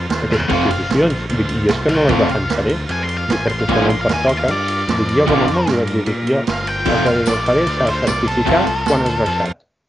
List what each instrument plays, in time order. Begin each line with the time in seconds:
0.09 picked electric bass D#2, transistor combo organ F4 A4 C5, snare, ride
0.31 lead electric guitar F5 G#5, snare
0.40 floor tom
0.48 picked electric bass F1, overdriven electric guitar F2 C3 F3 A3 C4 F4, transistor combo organ F4 A4, lead electric guitar A4 F5, kick, crash, ride
0.52 transistor combo organ C5
0.70 lead electric guitar F5, ride
0.89 picked electric bass A#1, transistor combo organ F4 A4 C5, snare, ride
1.10 ride
1.29 picked electric bass D2, transistor combo organ F4 A4 C5, ride
1.49 ride
1.68 picked electric bass C2, transistor combo organ F4 A4 C5, snare, ride
1.89 lead electric guitar F5 G#5, ride
2.06 picked electric bass F1, overdriven electric guitar F2 C3 F3, transistor combo organ F4 A4 C5, lead electric guitar A4 F5, kick, ride
2.11 overdriven electric guitar A3 C4 F4
2.29 picked electric bass C2, lead electric guitar F5, ride
2.45 transistor combo organ F4 A4 C5
2.50 picked electric bass D2, snare, ride
2.69 ride
2.86 picked electric bass F2, transistor combo organ F4 A4 D5, ride
2.92 lead electric guitar G#5
3.03 lead electric guitar C6
3.09 ride
3.17 lead electric guitar F5
3.27 picked electric bass A1, transistor combo organ F4 A4 C5, snare, ride
3.33 lead electric guitar G#5
3.48 lead electric guitar C6, ride
3.60 lead electric guitar F5
3.68 picked electric bass A#1, overdriven electric guitar A#2 D3 A#3 D4 F4, transistor combo organ F4 A#4 D5, kick, ride
3.73 lead electric guitar G#5
3.89 lead electric guitar C6, ride
4.01 transistor combo organ F4, lead electric guitar F5
4.06 picked electric bass D#2, transistor combo organ A#4 D5, ride
4.10 lead electric guitar G#5, snare
4.28 lead electric guitar C6, ride
4.37 lead electric guitar F5
4.48 picked electric bass G2, transistor combo organ F4 A#4 F5, lead electric guitar D5, ride
4.68 ride
4.87 picked electric bass F2, transistor combo organ F4 A#4 C5, snare, ride
5.09 ride
5.27 picked electric bass A#1, overdriven electric guitar A#2 D3 A#3 D4 F4, transistor combo organ F4 A#4 D5, kick, ride
5.48 picked electric bass F2, ride
5.67 picked electric bass G2, transistor combo organ F4 A#4 D5, snare, ride
5.87 ride
6.06 picked electric bass A#2, transistor combo organ F4 A#4 D5, ride
6.27 ride
6.47 picked electric bass G1, transistor combo organ F4, lead electric guitar F5, snare, ride
6.52 transistor combo organ A#4 C5
6.67 lead electric guitar G5, ride
6.85 picked electric bass F1, overdriven electric guitar F2 C3 F3 A3 C4 F4, transistor combo organ F4, kick, crash
6.91 transistor combo organ A4 C5
7.06 lead electric guitar F5, ride
7.26 picked electric bass A#1, transistor combo organ F4, lead electric guitar D5, snare, ride, tambourine
7.30 transistor combo organ A4 D5
7.46 ride
7.67 picked electric bass D2, transistor combo organ F4 A4 C5, ride
7.87 lead electric guitar C5, ride
8.07 picked electric bass C2, transistor combo organ F4 A4 C5, lead electric guitar D5, snare, ride, tambourine
8.27 lead electric guitar A4, ride
8.46 picked electric bass F1, overdriven electric guitar F2 C3 F3 A3 C4 F4, transistor combo organ F4 A4 D#5, kick, ride
8.67 picked electric bass C2, ride
8.86 picked electric bass D2, transistor combo organ F4 A4 C5, snare, ride, tambourine
9.06 ride
9.26 picked electric bass F2, transistor combo organ F4 A4 C5, ride
9.45 ride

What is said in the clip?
aquestes posicions. Dic, i jo és que no les defensaré, dic, perquè és que no em pertoca. Dic, jo com a molt li vaig dir, dic, jo el que faré serà certificar quan has baixat.